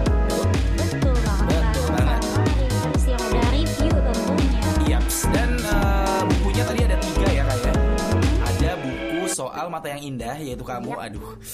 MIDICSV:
0, 0, Header, 1, 6, 480
1, 0, Start_track
1, 0, Tempo, 480000
1, 64, Time_signature, 4, 2, 24, 8
1, 9342, End_track
2, 0, Start_track
2, 0, Title_t, "String machine"
2, 0, Program_c, 0, 50
2, 54, Note_on_c, 0, 80, 87
2, 56, Note_on_c, 0, 64, 83
2, 56, Note_on_c, 0, 70, 71
2, 1009, Note_off_c, 0, 80, 0
2, 1010, Note_off_c, 0, 70, 0
2, 1018, Note_on_c, 0, 73, 73
2, 1018, Note_on_c, 0, 79, 93
2, 1961, Note_off_c, 0, 64, 0
2, 1971, Note_off_c, 0, 73, 0
2, 1971, Note_off_c, 0, 79, 0
2, 1980, Note_on_c, 0, 71, 74
2, 1983, Note_on_c, 0, 66, 76
2, 1983, Note_on_c, 0, 82, 84
2, 2696, Note_off_c, 0, 66, 0
2, 2696, Note_off_c, 0, 82, 0
2, 2705, Note_on_c, 0, 76, 90
2, 2706, Note_on_c, 0, 75, 83
2, 3883, Note_off_c, 0, 71, 0
2, 3892, Note_off_c, 0, 76, 0
2, 3893, Note_off_c, 0, 75, 0
2, 3900, Note_on_c, 0, 64, 85
2, 3900, Note_on_c, 0, 70, 73
2, 3904, Note_on_c, 0, 80, 86
2, 4852, Note_off_c, 0, 70, 0
2, 4854, Note_off_c, 0, 80, 0
2, 4860, Note_on_c, 0, 79, 89
2, 4863, Note_on_c, 0, 73, 76
2, 5803, Note_off_c, 0, 64, 0
2, 5812, Note_off_c, 0, 79, 0
2, 5814, Note_off_c, 0, 73, 0
2, 5822, Note_on_c, 0, 66, 77
2, 5822, Note_on_c, 0, 71, 77
2, 5823, Note_on_c, 0, 82, 83
2, 6536, Note_off_c, 0, 66, 0
2, 6536, Note_off_c, 0, 82, 0
2, 6537, Note_on_c, 0, 76, 92
2, 6540, Note_on_c, 0, 75, 82
2, 7724, Note_off_c, 0, 71, 0
2, 7728, Note_off_c, 0, 76, 0
2, 7730, Note_off_c, 0, 75, 0
2, 7739, Note_on_c, 0, 80, 90
2, 7740, Note_on_c, 0, 70, 72
2, 7741, Note_on_c, 0, 64, 77
2, 8692, Note_off_c, 0, 70, 0
2, 8692, Note_off_c, 0, 80, 0
2, 8693, Note_off_c, 0, 64, 0
2, 8703, Note_on_c, 0, 64, 80
2, 8703, Note_on_c, 0, 73, 76
2, 8704, Note_on_c, 0, 79, 91
2, 9342, Note_off_c, 0, 64, 0
2, 9342, Note_off_c, 0, 73, 0
2, 9342, Note_off_c, 0, 79, 0
2, 9342, End_track
3, 0, Start_track
3, 0, Title_t, "Horn section"
3, 0, Program_c, 1, 61
3, 67, Note_on_c, 1, 68, 88
3, 437, Note_off_c, 1, 68, 0
3, 2703, Note_on_c, 1, 63, 86
3, 2870, Note_off_c, 1, 63, 0
3, 3184, Note_on_c, 1, 66, 90
3, 3350, Note_off_c, 1, 66, 0
3, 4624, Note_on_c, 1, 63, 89
3, 4917, Note_off_c, 1, 63, 0
3, 6544, Note_on_c, 1, 63, 89
3, 6710, Note_off_c, 1, 63, 0
3, 6915, Note_on_c, 1, 63, 90
3, 6985, Note_off_c, 1, 63, 0
3, 7024, Note_on_c, 1, 63, 77
3, 7108, Note_off_c, 1, 63, 0
3, 7748, Note_on_c, 1, 68, 96
3, 8117, Note_off_c, 1, 68, 0
3, 9342, End_track
4, 0, Start_track
4, 0, Title_t, "Tine electric piano"
4, 0, Program_c, 2, 4
4, 60, Note_on_c, 2, 54, 85
4, 61, Note_on_c, 2, 56, 77
4, 63, Note_on_c, 2, 58, 76
4, 65, Note_on_c, 2, 61, 76
4, 68, Note_on_c, 2, 64, 94
4, 276, Note_off_c, 2, 54, 0
4, 277, Note_off_c, 2, 56, 0
4, 278, Note_off_c, 2, 58, 0
4, 278, Note_off_c, 2, 61, 0
4, 280, Note_off_c, 2, 64, 0
4, 300, Note_on_c, 2, 54, 73
4, 304, Note_on_c, 2, 56, 67
4, 304, Note_on_c, 2, 58, 67
4, 307, Note_on_c, 2, 61, 67
4, 308, Note_on_c, 2, 64, 81
4, 516, Note_off_c, 2, 54, 0
4, 518, Note_off_c, 2, 56, 0
4, 518, Note_off_c, 2, 58, 0
4, 519, Note_off_c, 2, 61, 0
4, 520, Note_off_c, 2, 64, 0
4, 1395, Note_on_c, 2, 52, 79
4, 1395, Note_on_c, 2, 55, 75
4, 1398, Note_on_c, 2, 58, 76
4, 1399, Note_on_c, 2, 61, 76
4, 1402, Note_on_c, 2, 63, 86
4, 1604, Note_off_c, 2, 52, 0
4, 1604, Note_off_c, 2, 55, 0
4, 1605, Note_off_c, 2, 58, 0
4, 1606, Note_off_c, 2, 61, 0
4, 1607, Note_off_c, 2, 63, 0
4, 1872, Note_on_c, 2, 52, 79
4, 1873, Note_on_c, 2, 55, 73
4, 1875, Note_on_c, 2, 58, 74
4, 1879, Note_on_c, 2, 61, 74
4, 1879, Note_on_c, 2, 63, 91
4, 1956, Note_off_c, 2, 52, 0
4, 1957, Note_off_c, 2, 55, 0
4, 1958, Note_off_c, 2, 58, 0
4, 1959, Note_off_c, 2, 63, 0
4, 1960, Note_off_c, 2, 61, 0
4, 1982, Note_on_c, 2, 56, 82
4, 1984, Note_on_c, 2, 59, 74
4, 1986, Note_on_c, 2, 63, 76
4, 1988, Note_on_c, 2, 66, 77
4, 1990, Note_on_c, 2, 70, 89
4, 2197, Note_off_c, 2, 56, 0
4, 2198, Note_off_c, 2, 59, 0
4, 2199, Note_off_c, 2, 63, 0
4, 2200, Note_off_c, 2, 66, 0
4, 2201, Note_off_c, 2, 70, 0
4, 2222, Note_on_c, 2, 56, 75
4, 2224, Note_on_c, 2, 59, 67
4, 2226, Note_on_c, 2, 63, 68
4, 2227, Note_on_c, 2, 66, 68
4, 2230, Note_on_c, 2, 70, 78
4, 2437, Note_off_c, 2, 56, 0
4, 2438, Note_off_c, 2, 59, 0
4, 2439, Note_off_c, 2, 63, 0
4, 2440, Note_off_c, 2, 66, 0
4, 2441, Note_off_c, 2, 70, 0
4, 3309, Note_on_c, 2, 56, 83
4, 3312, Note_on_c, 2, 59, 75
4, 3314, Note_on_c, 2, 61, 74
4, 3316, Note_on_c, 2, 63, 74
4, 3319, Note_on_c, 2, 64, 94
4, 3521, Note_off_c, 2, 56, 0
4, 3522, Note_off_c, 2, 59, 0
4, 3523, Note_off_c, 2, 61, 0
4, 3524, Note_off_c, 2, 63, 0
4, 3526, Note_off_c, 2, 64, 0
4, 3794, Note_on_c, 2, 56, 83
4, 3796, Note_on_c, 2, 59, 76
4, 3797, Note_on_c, 2, 61, 77
4, 3800, Note_on_c, 2, 63, 73
4, 3802, Note_on_c, 2, 64, 92
4, 3877, Note_off_c, 2, 56, 0
4, 3878, Note_off_c, 2, 59, 0
4, 3878, Note_off_c, 2, 61, 0
4, 3880, Note_off_c, 2, 63, 0
4, 3881, Note_off_c, 2, 64, 0
4, 3903, Note_on_c, 2, 54, 88
4, 3906, Note_on_c, 2, 56, 78
4, 3908, Note_on_c, 2, 58, 78
4, 3909, Note_on_c, 2, 61, 77
4, 3912, Note_on_c, 2, 64, 93
4, 4117, Note_off_c, 2, 54, 0
4, 4119, Note_off_c, 2, 56, 0
4, 4120, Note_off_c, 2, 58, 0
4, 4120, Note_off_c, 2, 61, 0
4, 4122, Note_off_c, 2, 64, 0
4, 4144, Note_on_c, 2, 54, 74
4, 4148, Note_on_c, 2, 56, 67
4, 4149, Note_on_c, 2, 58, 67
4, 4151, Note_on_c, 2, 61, 67
4, 4153, Note_on_c, 2, 64, 83
4, 4358, Note_off_c, 2, 54, 0
4, 4360, Note_off_c, 2, 56, 0
4, 4361, Note_off_c, 2, 58, 0
4, 4362, Note_off_c, 2, 61, 0
4, 4362, Note_off_c, 2, 64, 0
4, 5233, Note_on_c, 2, 52, 85
4, 5233, Note_on_c, 2, 55, 76
4, 5235, Note_on_c, 2, 58, 76
4, 5238, Note_on_c, 2, 61, 78
4, 5238, Note_on_c, 2, 63, 91
4, 5443, Note_off_c, 2, 52, 0
4, 5443, Note_off_c, 2, 55, 0
4, 5444, Note_off_c, 2, 58, 0
4, 5445, Note_off_c, 2, 61, 0
4, 5446, Note_off_c, 2, 63, 0
4, 5710, Note_on_c, 2, 52, 83
4, 5712, Note_on_c, 2, 55, 74
4, 5714, Note_on_c, 2, 58, 74
4, 5716, Note_on_c, 2, 61, 76
4, 5717, Note_on_c, 2, 63, 88
4, 5795, Note_off_c, 2, 52, 0
4, 5796, Note_off_c, 2, 55, 0
4, 5797, Note_off_c, 2, 58, 0
4, 5798, Note_off_c, 2, 61, 0
4, 5798, Note_off_c, 2, 63, 0
4, 5818, Note_on_c, 2, 56, 84
4, 5820, Note_on_c, 2, 59, 80
4, 5824, Note_on_c, 2, 63, 80
4, 5824, Note_on_c, 2, 66, 79
4, 5826, Note_on_c, 2, 70, 93
4, 6035, Note_off_c, 2, 56, 0
4, 6036, Note_off_c, 2, 59, 0
4, 6038, Note_off_c, 2, 63, 0
4, 6038, Note_off_c, 2, 66, 0
4, 6039, Note_off_c, 2, 70, 0
4, 6057, Note_on_c, 2, 56, 76
4, 6058, Note_on_c, 2, 59, 70
4, 6062, Note_on_c, 2, 63, 70
4, 6063, Note_on_c, 2, 66, 68
4, 6065, Note_on_c, 2, 70, 82
4, 6275, Note_off_c, 2, 56, 0
4, 6275, Note_off_c, 2, 59, 0
4, 6277, Note_off_c, 2, 63, 0
4, 6277, Note_off_c, 2, 66, 0
4, 6278, Note_off_c, 2, 70, 0
4, 7152, Note_on_c, 2, 56, 84
4, 7154, Note_on_c, 2, 59, 78
4, 7155, Note_on_c, 2, 61, 77
4, 7157, Note_on_c, 2, 63, 76
4, 7160, Note_on_c, 2, 64, 92
4, 7362, Note_off_c, 2, 56, 0
4, 7363, Note_off_c, 2, 59, 0
4, 7364, Note_off_c, 2, 61, 0
4, 7365, Note_off_c, 2, 63, 0
4, 7366, Note_off_c, 2, 64, 0
4, 7635, Note_on_c, 2, 56, 84
4, 7636, Note_on_c, 2, 59, 76
4, 7638, Note_on_c, 2, 61, 74
4, 7642, Note_on_c, 2, 63, 78
4, 7642, Note_on_c, 2, 64, 90
4, 7718, Note_off_c, 2, 56, 0
4, 7718, Note_off_c, 2, 59, 0
4, 7719, Note_off_c, 2, 61, 0
4, 7721, Note_off_c, 2, 63, 0
4, 7721, Note_off_c, 2, 64, 0
4, 7741, Note_on_c, 2, 54, 85
4, 7744, Note_on_c, 2, 56, 77
4, 7746, Note_on_c, 2, 58, 78
4, 7748, Note_on_c, 2, 61, 78
4, 7749, Note_on_c, 2, 64, 96
4, 7956, Note_off_c, 2, 54, 0
4, 7958, Note_off_c, 2, 56, 0
4, 7959, Note_off_c, 2, 58, 0
4, 7960, Note_off_c, 2, 61, 0
4, 7961, Note_off_c, 2, 64, 0
4, 7983, Note_on_c, 2, 54, 75
4, 7987, Note_on_c, 2, 56, 69
4, 7988, Note_on_c, 2, 58, 68
4, 7990, Note_on_c, 2, 61, 69
4, 7990, Note_on_c, 2, 64, 82
4, 8198, Note_off_c, 2, 54, 0
4, 8200, Note_off_c, 2, 56, 0
4, 8200, Note_off_c, 2, 58, 0
4, 8201, Note_off_c, 2, 61, 0
4, 8201, Note_off_c, 2, 64, 0
4, 9342, End_track
5, 0, Start_track
5, 0, Title_t, "Analog synth bass"
5, 0, Program_c, 3, 38
5, 63, Note_on_c, 3, 42, 97
5, 152, Note_off_c, 3, 42, 0
5, 434, Note_on_c, 3, 42, 92
5, 726, Note_off_c, 3, 42, 0
5, 783, Note_on_c, 3, 42, 85
5, 872, Note_off_c, 3, 42, 0
5, 913, Note_on_c, 3, 37, 90
5, 1262, Note_on_c, 3, 39, 103
5, 1277, Note_off_c, 3, 37, 0
5, 1352, Note_off_c, 3, 39, 0
5, 1396, Note_on_c, 3, 34, 94
5, 1497, Note_off_c, 3, 34, 0
5, 1503, Note_on_c, 3, 39, 44
5, 1609, Note_off_c, 3, 39, 0
5, 1635, Note_on_c, 3, 39, 87
5, 1927, Note_off_c, 3, 39, 0
5, 1983, Note_on_c, 3, 44, 99
5, 2072, Note_off_c, 3, 44, 0
5, 2352, Note_on_c, 3, 44, 94
5, 2645, Note_off_c, 3, 44, 0
5, 2702, Note_on_c, 3, 44, 89
5, 2791, Note_off_c, 3, 44, 0
5, 2832, Note_on_c, 3, 39, 93
5, 2906, Note_off_c, 3, 39, 0
5, 3313, Note_on_c, 3, 32, 102
5, 3387, Note_off_c, 3, 32, 0
5, 3425, Note_on_c, 3, 44, 104
5, 3727, Note_off_c, 3, 44, 0
5, 3793, Note_on_c, 3, 32, 94
5, 3867, Note_off_c, 3, 32, 0
5, 3904, Note_on_c, 3, 42, 99
5, 3992, Note_off_c, 3, 42, 0
5, 4276, Note_on_c, 3, 42, 92
5, 4567, Note_off_c, 3, 42, 0
5, 4624, Note_on_c, 3, 42, 88
5, 4712, Note_off_c, 3, 42, 0
5, 4755, Note_on_c, 3, 37, 95
5, 4828, Note_off_c, 3, 37, 0
5, 5234, Note_on_c, 3, 27, 100
5, 5307, Note_off_c, 3, 27, 0
5, 5343, Note_on_c, 3, 39, 102
5, 5646, Note_off_c, 3, 39, 0
5, 5713, Note_on_c, 3, 27, 94
5, 5787, Note_off_c, 3, 27, 0
5, 5822, Note_on_c, 3, 44, 94
5, 5911, Note_off_c, 3, 44, 0
5, 6195, Note_on_c, 3, 44, 98
5, 6486, Note_off_c, 3, 44, 0
5, 6542, Note_on_c, 3, 44, 90
5, 6631, Note_off_c, 3, 44, 0
5, 6677, Note_on_c, 3, 39, 94
5, 6749, Note_off_c, 3, 39, 0
5, 7156, Note_on_c, 3, 32, 102
5, 7229, Note_off_c, 3, 32, 0
5, 7262, Note_on_c, 3, 44, 104
5, 7566, Note_off_c, 3, 44, 0
5, 7635, Note_on_c, 3, 32, 93
5, 7708, Note_off_c, 3, 32, 0
5, 7745, Note_on_c, 3, 42, 99
5, 7833, Note_off_c, 3, 42, 0
5, 8112, Note_on_c, 3, 42, 98
5, 8405, Note_off_c, 3, 42, 0
5, 8461, Note_on_c, 3, 42, 87
5, 8551, Note_off_c, 3, 42, 0
5, 8592, Note_on_c, 3, 37, 94
5, 8666, Note_off_c, 3, 37, 0
5, 9342, End_track
6, 0, Start_track
6, 0, Title_t, "Drums"
6, 60, Note_on_c, 9, 42, 59
6, 64, Note_on_c, 9, 36, 125
6, 160, Note_off_c, 9, 42, 0
6, 164, Note_off_c, 9, 36, 0
6, 300, Note_on_c, 9, 46, 105
6, 399, Note_off_c, 9, 46, 0
6, 431, Note_on_c, 9, 42, 49
6, 531, Note_off_c, 9, 42, 0
6, 538, Note_on_c, 9, 42, 63
6, 540, Note_on_c, 9, 38, 118
6, 543, Note_on_c, 9, 36, 124
6, 638, Note_off_c, 9, 42, 0
6, 640, Note_off_c, 9, 38, 0
6, 643, Note_off_c, 9, 36, 0
6, 672, Note_on_c, 9, 42, 34
6, 772, Note_off_c, 9, 42, 0
6, 781, Note_on_c, 9, 46, 106
6, 881, Note_off_c, 9, 46, 0
6, 913, Note_on_c, 9, 42, 51
6, 1013, Note_off_c, 9, 42, 0
6, 1019, Note_on_c, 9, 42, 62
6, 1023, Note_on_c, 9, 36, 122
6, 1119, Note_off_c, 9, 42, 0
6, 1123, Note_off_c, 9, 36, 0
6, 1151, Note_on_c, 9, 46, 62
6, 1153, Note_on_c, 9, 38, 35
6, 1251, Note_off_c, 9, 46, 0
6, 1253, Note_off_c, 9, 38, 0
6, 1259, Note_on_c, 9, 46, 105
6, 1262, Note_on_c, 9, 36, 60
6, 1359, Note_off_c, 9, 46, 0
6, 1362, Note_off_c, 9, 36, 0
6, 1392, Note_on_c, 9, 42, 48
6, 1492, Note_off_c, 9, 42, 0
6, 1501, Note_on_c, 9, 42, 62
6, 1502, Note_on_c, 9, 36, 123
6, 1503, Note_on_c, 9, 38, 114
6, 1601, Note_off_c, 9, 42, 0
6, 1602, Note_off_c, 9, 36, 0
6, 1603, Note_off_c, 9, 38, 0
6, 1740, Note_on_c, 9, 46, 107
6, 1840, Note_off_c, 9, 46, 0
6, 1873, Note_on_c, 9, 42, 49
6, 1973, Note_off_c, 9, 42, 0
6, 1980, Note_on_c, 9, 42, 61
6, 1983, Note_on_c, 9, 36, 115
6, 2080, Note_off_c, 9, 42, 0
6, 2083, Note_off_c, 9, 36, 0
6, 2220, Note_on_c, 9, 46, 107
6, 2320, Note_off_c, 9, 46, 0
6, 2354, Note_on_c, 9, 42, 47
6, 2454, Note_off_c, 9, 42, 0
6, 2462, Note_on_c, 9, 42, 62
6, 2464, Note_on_c, 9, 36, 123
6, 2464, Note_on_c, 9, 38, 109
6, 2562, Note_off_c, 9, 42, 0
6, 2564, Note_off_c, 9, 36, 0
6, 2564, Note_off_c, 9, 38, 0
6, 2593, Note_on_c, 9, 42, 34
6, 2693, Note_off_c, 9, 42, 0
6, 2702, Note_on_c, 9, 46, 103
6, 2802, Note_off_c, 9, 46, 0
6, 2835, Note_on_c, 9, 42, 50
6, 2935, Note_off_c, 9, 42, 0
6, 2944, Note_on_c, 9, 36, 118
6, 2944, Note_on_c, 9, 42, 60
6, 3044, Note_off_c, 9, 36, 0
6, 3044, Note_off_c, 9, 42, 0
6, 3186, Note_on_c, 9, 46, 105
6, 3286, Note_off_c, 9, 46, 0
6, 3316, Note_on_c, 9, 42, 49
6, 3416, Note_off_c, 9, 42, 0
6, 3423, Note_on_c, 9, 42, 62
6, 3424, Note_on_c, 9, 36, 112
6, 3425, Note_on_c, 9, 38, 106
6, 3523, Note_off_c, 9, 42, 0
6, 3524, Note_off_c, 9, 36, 0
6, 3525, Note_off_c, 9, 38, 0
6, 3663, Note_on_c, 9, 46, 102
6, 3763, Note_off_c, 9, 46, 0
6, 3796, Note_on_c, 9, 42, 49
6, 3896, Note_off_c, 9, 42, 0
6, 3904, Note_on_c, 9, 36, 114
6, 3904, Note_on_c, 9, 42, 65
6, 4004, Note_off_c, 9, 36, 0
6, 4004, Note_off_c, 9, 42, 0
6, 4141, Note_on_c, 9, 46, 99
6, 4241, Note_off_c, 9, 46, 0
6, 4275, Note_on_c, 9, 42, 50
6, 4375, Note_off_c, 9, 42, 0
6, 4382, Note_on_c, 9, 42, 65
6, 4384, Note_on_c, 9, 36, 117
6, 4384, Note_on_c, 9, 38, 111
6, 4482, Note_off_c, 9, 42, 0
6, 4483, Note_off_c, 9, 36, 0
6, 4484, Note_off_c, 9, 38, 0
6, 4513, Note_on_c, 9, 42, 36
6, 4613, Note_off_c, 9, 42, 0
6, 4622, Note_on_c, 9, 46, 97
6, 4722, Note_off_c, 9, 46, 0
6, 4755, Note_on_c, 9, 42, 53
6, 4855, Note_off_c, 9, 42, 0
6, 4863, Note_on_c, 9, 42, 64
6, 4864, Note_on_c, 9, 36, 114
6, 4963, Note_off_c, 9, 42, 0
6, 4964, Note_off_c, 9, 36, 0
6, 4998, Note_on_c, 9, 38, 34
6, 5098, Note_off_c, 9, 38, 0
6, 5102, Note_on_c, 9, 46, 102
6, 5202, Note_off_c, 9, 46, 0
6, 5236, Note_on_c, 9, 42, 52
6, 5336, Note_off_c, 9, 42, 0
6, 5343, Note_on_c, 9, 36, 110
6, 5343, Note_on_c, 9, 42, 63
6, 5345, Note_on_c, 9, 38, 106
6, 5443, Note_off_c, 9, 36, 0
6, 5443, Note_off_c, 9, 42, 0
6, 5445, Note_off_c, 9, 38, 0
6, 5584, Note_on_c, 9, 46, 100
6, 5684, Note_off_c, 9, 46, 0
6, 5715, Note_on_c, 9, 42, 50
6, 5815, Note_off_c, 9, 42, 0
6, 5822, Note_on_c, 9, 36, 111
6, 5823, Note_on_c, 9, 42, 67
6, 5922, Note_off_c, 9, 36, 0
6, 5923, Note_off_c, 9, 42, 0
6, 6064, Note_on_c, 9, 46, 102
6, 6164, Note_off_c, 9, 46, 0
6, 6197, Note_on_c, 9, 42, 54
6, 6297, Note_off_c, 9, 42, 0
6, 6303, Note_on_c, 9, 36, 117
6, 6304, Note_on_c, 9, 42, 66
6, 6306, Note_on_c, 9, 38, 114
6, 6403, Note_off_c, 9, 36, 0
6, 6403, Note_off_c, 9, 42, 0
6, 6406, Note_off_c, 9, 38, 0
6, 6438, Note_on_c, 9, 42, 38
6, 6538, Note_off_c, 9, 42, 0
6, 6542, Note_on_c, 9, 46, 102
6, 6642, Note_off_c, 9, 46, 0
6, 6675, Note_on_c, 9, 42, 55
6, 6775, Note_off_c, 9, 42, 0
6, 6782, Note_on_c, 9, 42, 67
6, 6783, Note_on_c, 9, 36, 116
6, 6882, Note_off_c, 9, 42, 0
6, 6883, Note_off_c, 9, 36, 0
6, 7022, Note_on_c, 9, 46, 102
6, 7122, Note_off_c, 9, 46, 0
6, 7155, Note_on_c, 9, 42, 54
6, 7255, Note_off_c, 9, 42, 0
6, 7262, Note_on_c, 9, 42, 66
6, 7263, Note_on_c, 9, 36, 106
6, 7264, Note_on_c, 9, 38, 113
6, 7362, Note_off_c, 9, 42, 0
6, 7363, Note_off_c, 9, 36, 0
6, 7364, Note_off_c, 9, 38, 0
6, 7502, Note_on_c, 9, 46, 98
6, 7602, Note_off_c, 9, 46, 0
6, 7635, Note_on_c, 9, 42, 54
6, 7735, Note_off_c, 9, 42, 0
6, 7742, Note_on_c, 9, 42, 69
6, 7744, Note_on_c, 9, 36, 113
6, 7842, Note_off_c, 9, 42, 0
6, 7844, Note_off_c, 9, 36, 0
6, 7981, Note_on_c, 9, 46, 100
6, 8081, Note_off_c, 9, 46, 0
6, 8115, Note_on_c, 9, 42, 54
6, 8215, Note_off_c, 9, 42, 0
6, 8223, Note_on_c, 9, 42, 71
6, 8224, Note_on_c, 9, 36, 115
6, 8225, Note_on_c, 9, 38, 120
6, 8323, Note_off_c, 9, 42, 0
6, 8324, Note_off_c, 9, 36, 0
6, 8325, Note_off_c, 9, 38, 0
6, 8354, Note_on_c, 9, 42, 39
6, 8454, Note_off_c, 9, 42, 0
6, 8461, Note_on_c, 9, 46, 105
6, 8561, Note_off_c, 9, 46, 0
6, 8594, Note_on_c, 9, 42, 56
6, 8694, Note_off_c, 9, 42, 0
6, 9342, End_track
0, 0, End_of_file